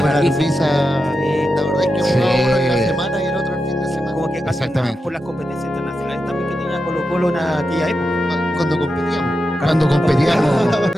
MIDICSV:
0, 0, Header, 1, 6, 480
1, 0, Start_track
1, 0, Key_signature, -5, "major"
1, 0, Tempo, 713436
1, 266, Time_signature, 3, 2, 24, 8
1, 746, Tempo, 756620
1, 1226, Tempo, 823045
1, 3146, Tempo, 765306
1, 3626, Tempo, 736196
1, 6026, Tempo, 679502
1, 6963, End_track
2, 0, Start_track
2, 0, Title_t, "Cornet"
2, 0, Program_c, 0, 56
2, 0, Note_on_c, 0, 80, 59
2, 241, Note_off_c, 0, 80, 0
2, 269, Note_on_c, 0, 82, 60
2, 1234, Note_on_c, 0, 80, 56
2, 1243, Note_off_c, 0, 82, 0
2, 2951, Note_off_c, 0, 80, 0
2, 3155, Note_on_c, 0, 65, 61
2, 3873, Note_on_c, 0, 73, 54
2, 3883, Note_off_c, 0, 65, 0
2, 4111, Note_on_c, 0, 72, 60
2, 4121, Note_off_c, 0, 73, 0
2, 4584, Note_off_c, 0, 72, 0
2, 4592, Note_on_c, 0, 70, 65
2, 5537, Note_off_c, 0, 70, 0
2, 5552, Note_on_c, 0, 68, 66
2, 6034, Note_on_c, 0, 65, 68
2, 6044, Note_off_c, 0, 68, 0
2, 6747, Note_off_c, 0, 65, 0
2, 6752, Note_on_c, 0, 73, 68
2, 6963, Note_off_c, 0, 73, 0
2, 6963, End_track
3, 0, Start_track
3, 0, Title_t, "French horn section"
3, 0, Program_c, 1, 60
3, 0, Note_on_c, 1, 73, 92
3, 267, Note_off_c, 1, 73, 0
3, 755, Note_on_c, 1, 70, 78
3, 1082, Note_off_c, 1, 70, 0
3, 1111, Note_on_c, 1, 73, 77
3, 1227, Note_on_c, 1, 72, 76
3, 1230, Note_off_c, 1, 73, 0
3, 1704, Note_off_c, 1, 72, 0
3, 1704, Note_on_c, 1, 73, 70
3, 2654, Note_off_c, 1, 73, 0
3, 3142, Note_on_c, 1, 68, 41
3, 4076, Note_off_c, 1, 68, 0
3, 4105, Note_on_c, 1, 65, 42
3, 4577, Note_off_c, 1, 65, 0
3, 4585, Note_on_c, 1, 65, 46
3, 5533, Note_off_c, 1, 65, 0
3, 5547, Note_on_c, 1, 68, 52
3, 5779, Note_off_c, 1, 68, 0
3, 5787, Note_on_c, 1, 68, 46
3, 6017, Note_on_c, 1, 70, 45
3, 6021, Note_off_c, 1, 68, 0
3, 6269, Note_off_c, 1, 70, 0
3, 6275, Note_on_c, 1, 68, 54
3, 6963, Note_off_c, 1, 68, 0
3, 6963, End_track
4, 0, Start_track
4, 0, Title_t, "Euphonium"
4, 0, Program_c, 2, 58
4, 0, Note_on_c, 2, 65, 63
4, 271, Note_on_c, 2, 63, 64
4, 281, Note_off_c, 2, 65, 0
4, 1523, Note_off_c, 2, 63, 0
4, 1702, Note_on_c, 2, 61, 47
4, 2124, Note_off_c, 2, 61, 0
4, 2198, Note_on_c, 2, 65, 57
4, 2438, Note_on_c, 2, 63, 53
4, 2447, Note_off_c, 2, 65, 0
4, 2673, Note_on_c, 2, 61, 55
4, 2681, Note_off_c, 2, 63, 0
4, 2907, Note_on_c, 2, 60, 44
4, 2916, Note_off_c, 2, 61, 0
4, 3141, Note_off_c, 2, 60, 0
4, 3145, Note_on_c, 2, 61, 42
4, 3601, Note_off_c, 2, 61, 0
4, 3624, Note_on_c, 2, 58, 43
4, 4105, Note_on_c, 2, 56, 49
4, 4115, Note_off_c, 2, 58, 0
4, 4575, Note_on_c, 2, 61, 47
4, 4585, Note_off_c, 2, 56, 0
4, 5066, Note_on_c, 2, 58, 44
4, 5076, Note_off_c, 2, 61, 0
4, 5548, Note_on_c, 2, 60, 50
4, 5558, Note_off_c, 2, 58, 0
4, 6021, Note_off_c, 2, 60, 0
4, 6025, Note_on_c, 2, 61, 52
4, 6503, Note_off_c, 2, 61, 0
4, 6512, Note_on_c, 2, 61, 53
4, 6744, Note_on_c, 2, 58, 52
4, 6754, Note_off_c, 2, 61, 0
4, 6963, Note_off_c, 2, 58, 0
4, 6963, End_track
5, 0, Start_track
5, 0, Title_t, "Trombone"
5, 0, Program_c, 3, 57
5, 0, Note_on_c, 3, 49, 58
5, 1229, Note_on_c, 3, 54, 51
5, 1238, Note_off_c, 3, 49, 0
5, 1534, Note_off_c, 3, 54, 0
5, 1710, Note_on_c, 3, 53, 43
5, 2928, Note_off_c, 3, 53, 0
5, 3144, Note_on_c, 3, 53, 41
5, 3601, Note_off_c, 3, 53, 0
5, 3619, Note_on_c, 3, 56, 45
5, 3859, Note_on_c, 3, 53, 44
5, 3869, Note_off_c, 3, 56, 0
5, 5066, Note_off_c, 3, 53, 0
5, 5068, Note_on_c, 3, 53, 45
5, 5305, Note_off_c, 3, 53, 0
5, 5314, Note_on_c, 3, 51, 51
5, 5551, Note_on_c, 3, 53, 45
5, 5560, Note_off_c, 3, 51, 0
5, 6026, Note_off_c, 3, 53, 0
5, 6030, Note_on_c, 3, 53, 50
5, 6963, Note_off_c, 3, 53, 0
5, 6963, End_track
6, 0, Start_track
6, 0, Title_t, "Tuba"
6, 0, Program_c, 4, 58
6, 0, Note_on_c, 4, 29, 59
6, 241, Note_off_c, 4, 29, 0
6, 274, Note_on_c, 4, 30, 60
6, 753, Note_on_c, 4, 31, 62
6, 763, Note_off_c, 4, 30, 0
6, 1230, Note_on_c, 4, 32, 64
6, 1239, Note_off_c, 4, 31, 0
6, 1534, Note_off_c, 4, 32, 0
6, 1704, Note_on_c, 4, 37, 48
6, 2925, Note_off_c, 4, 37, 0
6, 3144, Note_on_c, 4, 37, 46
6, 4554, Note_off_c, 4, 37, 0
6, 4581, Note_on_c, 4, 41, 47
6, 6002, Note_off_c, 4, 41, 0
6, 6026, Note_on_c, 4, 34, 48
6, 6963, Note_off_c, 4, 34, 0
6, 6963, End_track
0, 0, End_of_file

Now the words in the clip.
con Arbiza. Sí. ¿Te acordás que jugaba Sí. uno en la semana y el otro el fin de semana? Como que por las competencias internacionales también que tenía Colo Colo en aquella época. Cu- Cuando competíamos. Cuando competíamos,